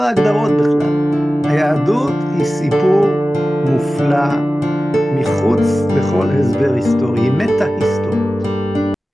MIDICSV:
0, 0, Header, 1, 2, 480
1, 0, Start_track
1, 0, Key_signature, -1, "minor"
1, 0, Tempo, 635593
1, 125, Time_signature, 4, 2, 24, 8
1, 6754, End_track
2, 0, Start_track
2, 0, Title_t, "Nylon-string guitar"
2, 0, Program_c, 0, 24
2, 125, Note_on_c, 0, 50, 63
2, 128, Note_on_c, 0, 69, 52
2, 366, Note_on_c, 0, 62, 46
2, 607, Note_on_c, 0, 53, 51
2, 849, Note_on_c, 0, 64, 44
2, 1082, Note_off_c, 0, 50, 0
2, 1085, Note_on_c, 0, 50, 58
2, 1325, Note_off_c, 0, 62, 0
2, 1328, Note_on_c, 0, 62, 41
2, 1558, Note_off_c, 0, 53, 0
2, 1567, Note_on_c, 0, 53, 46
2, 1807, Note_off_c, 0, 69, 0
2, 1810, Note_on_c, 0, 69, 49
2, 2045, Note_off_c, 0, 50, 0
2, 2048, Note_on_c, 0, 50, 61
2, 2049, Note_off_c, 0, 69, 0
2, 2052, Note_on_c, 0, 69, 52
2, 2282, Note_off_c, 0, 62, 0
2, 2285, Note_on_c, 0, 62, 44
2, 2517, Note_off_c, 0, 53, 0
2, 2526, Note_on_c, 0, 53, 49
2, 2758, Note_off_c, 0, 64, 0
2, 2767, Note_on_c, 0, 64, 50
2, 3006, Note_off_c, 0, 50, 0
2, 3009, Note_on_c, 0, 50, 59
2, 3245, Note_off_c, 0, 62, 0
2, 3248, Note_on_c, 0, 62, 42
2, 3480, Note_off_c, 0, 53, 0
2, 3489, Note_on_c, 0, 53, 53
2, 3726, Note_off_c, 0, 69, 0
2, 3729, Note_on_c, 0, 69, 51
2, 3969, Note_on_c, 0, 43, 68
2, 3971, Note_off_c, 0, 69, 0
2, 3974, Note_on_c, 0, 69, 58
2, 4020, Note_off_c, 0, 53, 0
2, 4020, Note_off_c, 0, 64, 0
2, 4207, Note_off_c, 0, 62, 0
2, 4210, Note_on_c, 0, 58, 47
2, 4450, Note_on_c, 0, 55, 54
2, 4692, Note_on_c, 0, 62, 43
2, 4922, Note_off_c, 0, 43, 0
2, 4932, Note_on_c, 0, 43, 61
2, 5164, Note_off_c, 0, 58, 0
2, 5173, Note_on_c, 0, 58, 45
2, 5404, Note_off_c, 0, 55, 0
2, 5413, Note_on_c, 0, 55, 53
2, 5646, Note_off_c, 0, 69, 0
2, 5649, Note_on_c, 0, 69, 51
2, 5653, Note_off_c, 0, 50, 0
2, 5886, Note_off_c, 0, 43, 0
2, 5895, Note_on_c, 0, 43, 66
2, 5896, Note_off_c, 0, 69, 0
2, 5899, Note_on_c, 0, 69, 54
2, 6122, Note_off_c, 0, 58, 0
2, 6131, Note_on_c, 0, 58, 48
2, 6367, Note_off_c, 0, 55, 0
2, 6376, Note_on_c, 0, 55, 52
2, 6606, Note_off_c, 0, 62, 0
2, 6609, Note_on_c, 0, 62, 51
2, 6754, Note_off_c, 0, 43, 0
2, 6754, Note_off_c, 0, 55, 0
2, 6754, Note_off_c, 0, 58, 0
2, 6754, Note_off_c, 0, 62, 0
2, 6754, Note_off_c, 0, 69, 0
2, 6754, End_track
0, 0, End_of_file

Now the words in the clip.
ההגדרות בכלל. היהדות היא סיפור מופלא מחוץ לכל הסבר היסטורי, היא מטה היסטורית.